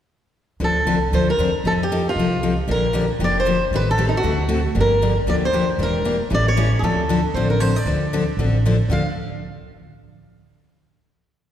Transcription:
0.60 upright bass D2, steel-string acoustic guitar D3 F3 C4 D4 A4
0.64 steel-string acoustic guitar A4
0.85 upright bass C2, steel-string acoustic guitar D3 F3 C4 D4 A4
1.12 upright bass D2, steel-string acoustic guitar D3 F3 C4 D4 A4 C5
1.30 steel-string acoustic guitar A#4
1.38 upright bass E2, steel-string acoustic guitar D3 F3 C4 D4 A4
1.64 upright bass F2, steel-string acoustic guitar F3 C4 D#4 A4
1.83 steel-string acoustic guitar G4
1.92 steel-string acoustic guitar F3 C4 D#4 A4
2.09 steel-string acoustic guitar F4
2.16 upright bass C2, steel-string acoustic guitar F3 C4 A4
2.20 steel-string acoustic guitar D#4
2.43 steel-string acoustic guitar F3 C4 D#4 A4
2.68 upright bass A#1, steel-string acoustic guitar D3 F3 A#3 D4 G4 A#4
2.93 steel-string acoustic guitar D3 F3 A#3 D4 G4
3.19 upright bass F1, steel-string acoustic guitar D3 F3 A#3 D4 G4
3.24 steel-string acoustic guitar D5
3.40 steel-string acoustic guitar C5
3.45 steel-string acoustic guitar D3 F3 A#3 D4 G4
3.71 upright bass A1, steel-string acoustic guitar D#3 G3 C4 G4 A4
3.75 steel-string acoustic guitar B4
3.91 steel-string acoustic guitar A4
3.98 steel-string acoustic guitar D#3 G3 C4 G4 A4
4.09 steel-string acoustic guitar D#4
4.17 steel-string acoustic guitar F#4
4.23 upright bass D2, steel-string acoustic guitar D3 A3 C4 F#4 A4
4.49 steel-string acoustic guitar D3 A3 C4 F#4 A4
4.75 upright bass G1, steel-string acoustic guitar D3 F3 A#3 D4 G4
4.80 steel-string acoustic guitar A#4
5.02 steel-string acoustic guitar D3 F3 A#3 D4 G4
5.26 upright bass D2, steel-string acoustic guitar D3 F3 A#3 D4 G4 D5
5.45 steel-string acoustic guitar C5
5.53 steel-string acoustic guitar D3 F3 A#3 D4 G4
5.78 upright bass E1, steel-string acoustic guitar E3 A#3 D4 G4
5.83 steel-string acoustic guitar A#4
6.05 steel-string acoustic guitar E3 A#3 D4 G4
6.30 upright bass A1, steel-string acoustic guitar E3 G3 C#4 E4 A4
6.34 steel-string acoustic guitar D5
6.48 steel-string acoustic guitar C#5
6.57 steel-string acoustic guitar E3 G3 C#4 E4 A4
6.79 upright bass D2, steel-string acoustic guitar D3 G#4
6.83 steel-string acoustic guitar F3 C4 D4 A4
7.09 steel-string acoustic guitar D3 F3 C4 D4 A4
7.34 upright bass A1, steel-string acoustic guitar D3 F3 C4 D4 A4 C5
7.50 steel-string acoustic guitar A#4
7.60 steel-string acoustic guitar D3 F3 C4 D4 A4 C5
7.76 steel-string acoustic guitar D5
7.86 upright bass D2, steel-string acoustic guitar D3 F3 C4 D4 A4
8.13 steel-string acoustic guitar D3 F3 C4 D4 A4
8.37 upright bass A1, steel-string acoustic guitar D3 F3 C4 D4 A4
8.65 steel-string acoustic guitar D3 F3 C4 D4 A4
8.89 upright bass D2, steel-string acoustic guitar D3 F3 C4 D4 A4 F5

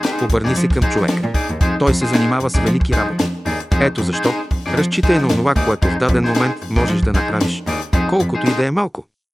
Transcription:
0.03 clean electric guitar D#4 G#4 C5, snare, closed hi-hat
0.18 closed hi-hat
0.30 cello F2, muted clean electric guitar stroke, kick, closed hi-hat
0.44 cello F2, clean electric guitar D#4 G#4 D5, snare
0.56 cello F3, closed hi-hat
0.70 muted clean electric guitar stroke, kick, snare
0.82 cello F3, clean electric guitar D#4 G#4 C5, kick, closed hi-hat
0.97 cello F3, muted clean electric guitar stroke, snare
1.08 cello F3, muted clean electric guitar stroke, snare, closed hi-hat
1.24 cello A#2
1.34 clean electric guitar D#4 G#4 D5, kick, open hi-hat
1.49 cello D#2, muted clean electric guitar stroke, closed hi-hat
1.61 cello F2, clean electric guitar D#4 G#4 C5, kick, closed hi-hat
1.76 muted clean electric guitar stroke
1.87 cello F2, muted clean electric guitar stroke, kick, closed hi-hat
2.01 clean electric guitar D#4 G#4 C5, snare
2.13 clean electric guitar D#4 G#4 C5, snare, closed hi-hat
2.40 cello F2, muted clean electric guitar stroke, closed hi-hat
2.54 cello F2, clean electric guitar D#4 G#4 D5, kick, snare
2.66 cello F3, closed hi-hat
2.80 muted clean electric guitar stroke, kick
2.92 cello F3, clean electric guitar D#4 G#4 C5, kick, snare, closed hi-hat
3.07 cello F3, muted clean electric guitar stroke
3.19 cello F2, muted clean electric guitar stroke, snare, closed hi-hat
3.45 cello D#2, clean electric guitar D#4 G#4 D5, snare, open hi-hat
3.60 muted clean electric guitar stroke, closed hi-hat
3.71 cello F2, clean electric guitar D#4 G#4 C5, kick, closed hi-hat
3.86 muted clean electric guitar stroke
3.98 cello F2, muted clean electric guitar stroke, closed hi-hat
4.13 clean electric guitar D#4 G#4 C5
4.24 clean electric guitar D#4 G#4 C5, snare, closed hi-hat
4.51 cello F2, muted clean electric guitar stroke, kick, open hi-hat
4.66 cello F2, clean electric guitar D#4 G#4 D5, snare
4.77 cello F3, closed hi-hat
4.92 muted clean electric guitar stroke, snare
5.03 cello F3, clean electric guitar D#4 G#4 C5, kick, closed hi-hat
5.18 cello F3, muted clean electric guitar stroke, snare
5.29 cello F2, muted clean electric guitar stroke, snare, closed hi-hat
5.56 cello D#2, clean electric guitar D#4 G#4 D5, kick, open hi-hat
5.71 muted clean electric guitar stroke, closed hi-hat
5.82 cello F2, clean electric guitar D#4 G#4 C5, kick, closed hi-hat
5.97 muted clean electric guitar stroke
6.08 cello F2, muted clean electric guitar stroke, kick, closed hi-hat
6.24 clean electric guitar D#4 G#4 C5, snare
6.35 clean electric guitar D#4 G#4 C5, snare, closed hi-hat
6.61 cello F2, muted clean electric guitar stroke, open hi-hat
6.76 cello F2, clean electric guitar D#4 G#4 D5, kick, snare
6.88 cello F3, closed hi-hat
7.03 muted clean electric guitar stroke, kick
7.14 cello F3, clean electric guitar D#4 G#4 C5, kick, snare, closed hi-hat
7.29 cello F3, muted clean electric guitar stroke
7.40 cello F2, muted clean electric guitar stroke, snare, closed hi-hat
7.67 cello D#2, clean electric guitar D#4 G#4 D5, snare, open hi-hat
7.82 muted clean electric guitar stroke, closed hi-hat
7.93 cello F2, clean electric guitar D#4 G#4 C5, kick, closed hi-hat
8.08 muted clean electric guitar stroke
8.20 cello F2, muted clean electric guitar stroke, closed hi-hat
8.35 clean electric guitar D#4 G#4 C5
8.45 clean electric guitar D#4 G#4 C5, snare, closed hi-hat

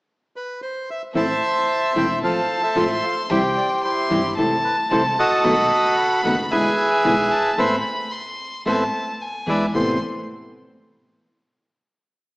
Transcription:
0.36 bandoneon B4
0.62 bandoneon C5
0.90 bandoneon E5
1.14 upright bass A1, nylon-string guitar E3 A3 C4 E4, string section C4 E4 A4, bandoneon C5 E5 A5, violin E5
1.95 upright bass E1, nylon-string guitar E3 A3 C4 E4, string section C4 E4 A4, bandoneon G5
2.22 upright bass A1, nylon-string guitar F3 A3 C4 F4, string section C4 F4 A4, bandoneon A4 C5 F5, violin A5
2.63 bandoneon A4 C5 E5
2.75 upright bass A1, nylon-string guitar F3 A3 C4 F4, string section C4 F4 A4, violin C6
3.04 bandoneon F5
3.30 upright bass C2, nylon-string guitar C3 E3 G3 C4 E4, string section C4 E4 G4, bandoneon G4 C5 E5, violin G5
3.57 bandoneon D5
3.84 bandoneon E4 G4 C5, violin C6
4.10 upright bass G1, nylon-string guitar C3 E3 G3 C4 E4, string section C4 E4 G4
4.37 upright bass C2, nylon-string guitar C3 E3 A3 C4 E4, string section C4 E4 A4, violin A5
4.64 bandoneon B4
4.91 upright bass C2, nylon-string guitar C3 E3 A3 C4 E4, string section C4 E4 A4, bandoneon C5
5.19 bandoneon F#4 A4 D#5
5.43 upright bass B1, nylon-string guitar B2 D#3 A3 B3 F#4, string section B3 D#4 A4, violin B5
6.24 upright bass F#1, nylon-string guitar B2 D#3 A3 B3 F#4, string section B3 D#4 A4, bandoneon F#5
6.51 upright bass E2, nylon-string guitar B2 D3 G#3 B3 E4, string section D4 E4 G#4, bandoneon G#4 B4 E5, violin G#5
7.04 upright bass B1, nylon-string guitar B2 D3 G#3 B3 E4, string section D4 E4 G#4, violin G#5
7.31 violin A5
7.58 upright bass A1, nylon-string guitar A3 B3 C4, string section C4 E4 A4, bandoneon B4 C5 E5, violin B5
8.11 violin C6
8.66 upright bass A1, nylon-string guitar A3 B3 C4, string section C4 E4 A4, bandoneon B4 C5 E5, violin A5
9.22 violin G#5
9.47 upright bass E2, nylon-string guitar E3 G#3 B3, string section D4 E4 G#4, bandoneon B4 D5 E5
9.74 upright bass A1, nylon-string guitar A2 C3 E3 A3 B3 E4, string section C4 A4 B4, bandoneon C5, violin C6

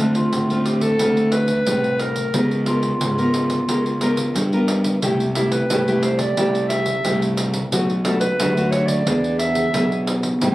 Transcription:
Already playing: fingered electric bass D2, nylon-string guitar D3
0.00 nylon-string guitar A3 C4 F4, clarinet D4
0.14 clarinet F4, pandeiro
0.33 fingered electric bass D2, nylon-string guitar A2, pandeiro
0.50 nylon-string guitar A3 C4 F4, pandeiro
0.66 clarinet G4, pandeiro
0.81 clarinet A4, pandeiro
0.99 fingered electric bass D2, nylon-string guitar D3 A3 C4 F4, pandeiro
1.17 pandeiro
1.32 clarinet B4, pandeiro
1.48 pandeiro
1.67 fingered electric bass C2, nylon-string guitar A2 A3 C4 F4, pandeiro
1.84 pandeiro
2.00 clarinet A#4, pandeiro
2.16 pandeiro
2.34 fingered electric bass C#2, nylon-string guitar C#3 B3 F4 A#4, pandeiro
2.51 pandeiro
2.66 nylon-string guitar B3 F4 A#4, clarinet F4, pandeiro
2.83 pandeiro
3.01 fingered electric bass C#2, nylon-string guitar G#2, pandeiro
3.18 nylon-string guitar B3 F4 A#4, pandeiro
3.34 pandeiro
3.50 pandeiro
3.68 fingered electric bass C#2, nylon-string guitar C#3 B3 F4 A#4, pandeiro
3.86 pandeiro
4.01 nylon-string guitar B3 F4 A#4, pandeiro
4.17 pandeiro
4.35 fingered electric bass G2, pandeiro
4.53 nylon-string guitar B3 F4 A#4, pandeiro
4.68 pandeiro
4.84 pandeiro
5.02 fingered electric bass C2, nylon-string guitar C3 A3 E4 G4, pandeiro
5.20 pandeiro
5.35 nylon-string guitar A3 E4 G4, clarinet G4, pandeiro
5.51 clarinet B4, pandeiro
5.70 fingered electric bass C2, nylon-string guitar G2 A3 E4 G4, pandeiro
5.88 nylon-string guitar A3 E4 G4, pandeiro
6.02 clarinet C5, pandeiro
6.18 clarinet D5, pandeiro
6.37 fingered electric bass C2, nylon-string guitar C3 A3 E4 G4, pandeiro
6.55 pandeiro
6.68 clarinet E5, pandeiro
6.86 pandeiro
7.04 fingered electric bass C2, nylon-string guitar G2 A3 E4 G4, pandeiro
7.22 pandeiro
7.37 pandeiro
7.54 pandeiro
7.72 fingered electric bass B1, nylon-string guitar B2 A3 D4 F#4, pandeiro
7.90 pandeiro
8.05 nylon-string guitar A3 D4 F#4, clarinet A4, pandeiro
8.20 clarinet B4, pandeiro
8.40 fingered electric bass D2, nylon-string guitar F#2 A3 D4 F#4, pandeiro
8.57 nylon-string guitar A3 D4 F#4, pandeiro
8.71 clarinet C#5, pandeiro
8.87 clarinet D5, pandeiro
9.06 fingered electric bass E2, nylon-string guitar E3 B3 D4 G#4, pandeiro
9.24 pandeiro
9.39 clarinet E5, pandeiro
9.55 pandeiro
9.74 fingered electric bass B1, nylon-string guitar B2 B3 D4 G#4, pandeiro
9.92 pandeiro
10.07 pandeiro
10.23 pandeiro
10.41 fingered electric bass A1, nylon-string guitar A2 G3 C4 E4, pandeiro

